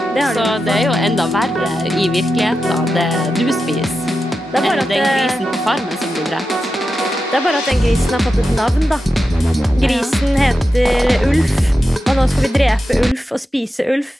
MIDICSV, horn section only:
0, 0, Header, 1, 2, 480
1, 0, Start_track
1, 0, Key_signature, 1, "minor"
1, 0, Tempo, 483871
1, 1888, Time_signature, 4, 2, 24, 8
1, 13010, End_track
2, 0, Start_track
2, 0, Title_t, "Horn section"
2, 0, Program_c, 0, 61
2, 0, Note_on_c, 0, 54, 100
2, 0, Note_on_c, 0, 55, 98
2, 0, Note_on_c, 0, 59, 89
2, 0, Note_on_c, 0, 64, 87
2, 0, Note_on_c, 0, 66, 108
2, 207, Note_off_c, 0, 54, 0
2, 207, Note_off_c, 0, 55, 0
2, 207, Note_off_c, 0, 59, 0
2, 207, Note_off_c, 0, 64, 0
2, 207, Note_off_c, 0, 66, 0
2, 687, Note_on_c, 0, 54, 75
2, 687, Note_on_c, 0, 55, 74
2, 687, Note_on_c, 0, 59, 68
2, 687, Note_on_c, 0, 64, 66
2, 687, Note_on_c, 0, 66, 81
2, 808, Note_off_c, 0, 54, 0
2, 808, Note_off_c, 0, 66, 0
2, 809, Note_off_c, 0, 55, 0
2, 809, Note_off_c, 0, 59, 0
2, 809, Note_off_c, 0, 64, 0
2, 1543, Note_on_c, 0, 54, 84
2, 1543, Note_on_c, 0, 55, 83
2, 1543, Note_on_c, 0, 59, 75
2, 1543, Note_on_c, 0, 64, 77
2, 1543, Note_on_c, 0, 66, 91
2, 1635, Note_off_c, 0, 54, 0
2, 1635, Note_off_c, 0, 55, 0
2, 1635, Note_off_c, 0, 66, 0
2, 1636, Note_off_c, 0, 59, 0
2, 1636, Note_off_c, 0, 64, 0
2, 2606, Note_on_c, 0, 54, 93
2, 2606, Note_on_c, 0, 55, 91
2, 2606, Note_on_c, 0, 59, 85
2, 2606, Note_on_c, 0, 64, 87
2, 2606, Note_on_c, 0, 66, 101
2, 2728, Note_off_c, 0, 54, 0
2, 2728, Note_off_c, 0, 55, 0
2, 2728, Note_off_c, 0, 59, 0
2, 2728, Note_off_c, 0, 64, 0
2, 2728, Note_off_c, 0, 66, 0
2, 2846, Note_on_c, 0, 55, 81
2, 2846, Note_on_c, 0, 59, 73
2, 2846, Note_on_c, 0, 67, 90
2, 2847, Note_on_c, 0, 64, 75
2, 3027, Note_off_c, 0, 55, 0
2, 3027, Note_off_c, 0, 59, 0
2, 3027, Note_off_c, 0, 64, 0
2, 3027, Note_off_c, 0, 67, 0
2, 3087, Note_on_c, 0, 54, 89
2, 3087, Note_on_c, 0, 55, 89
2, 3087, Note_on_c, 0, 59, 80
2, 3087, Note_on_c, 0, 64, 78
2, 3087, Note_on_c, 0, 66, 96
2, 3209, Note_off_c, 0, 54, 0
2, 3209, Note_off_c, 0, 55, 0
2, 3209, Note_off_c, 0, 59, 0
2, 3209, Note_off_c, 0, 64, 0
2, 3209, Note_off_c, 0, 66, 0
2, 3463, Note_on_c, 0, 59, 70
2, 3463, Note_on_c, 0, 64, 68
2, 3464, Note_on_c, 0, 54, 76
2, 3464, Note_on_c, 0, 55, 76
2, 3464, Note_on_c, 0, 66, 83
2, 3556, Note_off_c, 0, 54, 0
2, 3556, Note_off_c, 0, 55, 0
2, 3556, Note_off_c, 0, 59, 0
2, 3556, Note_off_c, 0, 64, 0
2, 3556, Note_off_c, 0, 66, 0
2, 4527, Note_on_c, 0, 54, 79
2, 4527, Note_on_c, 0, 55, 76
2, 4527, Note_on_c, 0, 59, 70
2, 4527, Note_on_c, 0, 64, 70
2, 4527, Note_on_c, 0, 66, 85
2, 4649, Note_off_c, 0, 54, 0
2, 4649, Note_off_c, 0, 55, 0
2, 4649, Note_off_c, 0, 59, 0
2, 4649, Note_off_c, 0, 64, 0
2, 4649, Note_off_c, 0, 66, 0
2, 5383, Note_on_c, 0, 54, 89
2, 5383, Note_on_c, 0, 55, 87
2, 5383, Note_on_c, 0, 59, 82
2, 5383, Note_on_c, 0, 64, 78
2, 5383, Note_on_c, 0, 66, 97
2, 5476, Note_off_c, 0, 54, 0
2, 5476, Note_off_c, 0, 55, 0
2, 5476, Note_off_c, 0, 59, 0
2, 5476, Note_off_c, 0, 64, 0
2, 5476, Note_off_c, 0, 66, 0
2, 6446, Note_on_c, 0, 54, 97
2, 6446, Note_on_c, 0, 59, 88
2, 6446, Note_on_c, 0, 64, 87
2, 6446, Note_on_c, 0, 66, 105
2, 6447, Note_on_c, 0, 55, 96
2, 6568, Note_off_c, 0, 54, 0
2, 6568, Note_off_c, 0, 55, 0
2, 6568, Note_off_c, 0, 59, 0
2, 6568, Note_off_c, 0, 64, 0
2, 6568, Note_off_c, 0, 66, 0
2, 6687, Note_on_c, 0, 55, 84
2, 6687, Note_on_c, 0, 59, 78
2, 6687, Note_on_c, 0, 64, 77
2, 6687, Note_on_c, 0, 67, 94
2, 6867, Note_off_c, 0, 64, 0
2, 6867, Note_off_c, 0, 67, 0
2, 6868, Note_off_c, 0, 55, 0
2, 6868, Note_off_c, 0, 59, 0
2, 6927, Note_on_c, 0, 54, 81
2, 6927, Note_on_c, 0, 66, 88
2, 6928, Note_on_c, 0, 55, 79
2, 6928, Note_on_c, 0, 59, 74
2, 6928, Note_on_c, 0, 64, 72
2, 7049, Note_off_c, 0, 54, 0
2, 7049, Note_off_c, 0, 55, 0
2, 7049, Note_off_c, 0, 59, 0
2, 7049, Note_off_c, 0, 64, 0
2, 7049, Note_off_c, 0, 66, 0
2, 13010, End_track
0, 0, End_of_file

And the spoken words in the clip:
Det har de Så det er jo enda verre i virkeligheten, det du spiser, Det enn den grisen på farmen som blir drept. Det er bare at den grisen har fått et navn, da. Grisen heter Ulf, og nå skal vi drepe Ulf og spise Ulf.